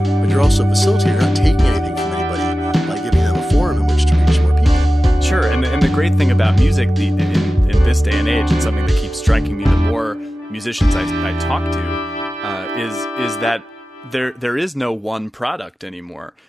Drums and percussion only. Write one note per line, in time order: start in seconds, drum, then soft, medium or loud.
0.05 open hi-hat medium
0.28 snare soft
0.43 kick medium
0.43 open hi-hat medium
0.82 open hi-hat medium
1.06 snare medium
1.20 snare medium
1.20 open hi-hat medium
1.43 kick medium
1.59 kick medium
1.59 open hi-hat medium
1.97 open hi-hat medium
2.36 open hi-hat medium
2.74 snare loud
2.74 open hi-hat medium
2.97 closed hi-hat soft
3.12 snare medium
3.12 open hi-hat medium
3.35 snare soft
3.50 kick loud
3.50 open hi-hat medium
3.89 open hi-hat medium
4.12 snare soft
4.27 snare medium
4.27 open hi-hat medium
4.66 kick medium
4.66 open hi-hat medium
5.04 kick loud
5.04 open hi-hat medium
5.42 open hi-hat medium
5.65 closed hi-hat soft
5.81 snare medium
5.81 open hi-hat medium
6.20 open hi-hat medium
6.43 snare soft
6.58 kick medium
6.58 open hi-hat medium
6.96 open hi-hat medium
7.19 snare medium
7.34 snare medium
7.34 open hi-hat medium
7.57 kick medium
7.73 kick medium
7.73 open hi-hat medium
8.12 open hi-hat medium
8.50 snare medium
8.50 open hi-hat medium
8.88 kick medium
8.88 open hi-hat medium
9.27 kick medium
9.27 open hi-hat medium
9.65 kick loud
9.65 snare medium
10.81 kick loud
10.81 crash medium